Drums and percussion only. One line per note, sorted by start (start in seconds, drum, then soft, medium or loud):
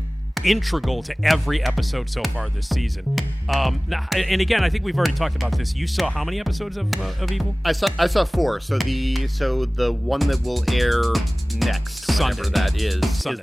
0.37 finger snap loud
0.37 kick loud
0.84 kick loud
1.30 finger snap loud
1.30 kick loud
1.66 finger snap medium
1.78 kick loud
2.24 finger snap loud
2.24 kick loud
2.71 kick loud
3.18 finger snap loud
3.18 kick loud
3.53 finger snap medium
3.65 kick loud
4.12 finger snap loud
4.12 kick loud
4.59 kick loud
5.05 finger snap loud
5.05 kick loud
5.41 finger snap medium
5.53 kick loud
5.99 finger snap loud
5.99 kick loud
6.46 kick loud
6.93 finger snap loud
6.93 kick loud
7.28 finger snap medium
7.40 kick loud
7.87 finger snap loud
7.87 kick loud
8.34 kick loud
8.80 finger snap loud
8.80 kick loud
9.16 finger snap medium
10.21 kick loud
10.21 snare medium
10.21 closed hi-hat medium
10.21 shaker medium
10.33 closed hi-hat medium
10.33 shaker medium
10.44 shaker soft
10.56 closed hi-hat medium
10.56 shaker medium
10.68 kick loud
10.68 snare medium
10.68 closed hi-hat medium
10.68 shaker medium
10.80 closed hi-hat medium
10.80 shaker medium
10.91 shaker medium
11.03 closed hi-hat medium
11.03 shaker medium
11.15 kick loud
11.15 snare medium
11.15 closed hi-hat medium
11.15 shaker medium
11.27 closed hi-hat soft
11.27 shaker medium
11.38 shaker medium
11.50 closed hi-hat medium
11.50 shaker medium
11.62 kick loud
11.62 snare medium
11.62 closed hi-hat medium
11.62 shaker medium
11.73 closed hi-hat medium
11.73 shaker medium
11.85 shaker soft
11.97 closed hi-hat medium
11.97 shaker medium
12.09 kick loud
12.09 snare medium
12.09 closed hi-hat medium
12.09 shaker medium
12.20 closed hi-hat medium
12.20 shaker medium
12.32 open hi-hat medium
12.32 shaker soft
12.44 closed hi-hat medium
12.44 shaker medium
12.55 kick loud
12.55 snare medium
12.55 closed hi-hat medium
12.55 shaker medium
12.68 closed hi-hat medium
12.68 shaker medium
12.79 open hi-hat medium
12.79 shaker medium
12.91 closed hi-hat medium
12.91 shaker medium
13.03 kick loud
13.03 snare medium
13.03 closed hi-hat medium
13.03 shaker medium
13.14 closed hi-hat soft
13.14 shaker medium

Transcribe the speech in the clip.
integral to every episode so far this season. Um, now, and again, I think we've already talked about this. You saw how many episodes of uh, of Evil? I saw I saw four. So the so the one that will air next, whenever Sunday, that yeah. is, Sunday.